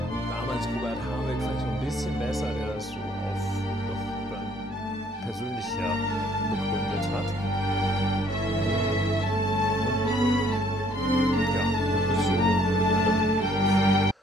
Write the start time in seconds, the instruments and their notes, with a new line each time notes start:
Already playing: violin section A5
0.10 double bass section A#1, cello section A#2, viola section A#3 D4, violin section F4 D5 C6
0.53 violin section G4 A#5
0.96 double bass section C2, cello section C3, viola section A3 D#4, violin section A4 C5 A5
1.39 violin section G5
1.84 double bass section D2, cello section D3, viola section A3 D4, violin section A4 C5 F#5
2.75 double bass section G1, cello section G2, viola section D4, violin section G4 A#4 G5
2.79 viola section A#3
4.71 cello section A3, violin section A5
5.17 cello section G3, violin section G5
5.65 double bass section G1, cello section A#3, viola section D4 A#4, violin section A#5
6.09 cello section A3, violin section A5
6.53 cello section G3, viola section D4 A#4, violin section G5
6.96 cello section F3, violin section F5
7.39 cello section G3, viola section D4 A#4, violin section G5
8.27 cello section E3, viola section C#4 A4, violin section E5
9.21 cello section A3, viola section C#4 A4, violin section A5
10.07 cello section B3, violin section B5
10.50 cello section A3, violin section A5
10.92 double bass section F#1, cello section C4, viola section D4 A4, violin section C6
11.32 cello section A#3, violin section A#5
11.76 cello section A3, viola section D4 A4, violin section A5
12.19 cello section G3, violin section G5
12.38 cello section A#3, violin section A#5
12.59 cello section A3, viola section D4 A4, violin section A5
13.43 double bass section G1, cello section G3, viola section D4 A#4, violin section G5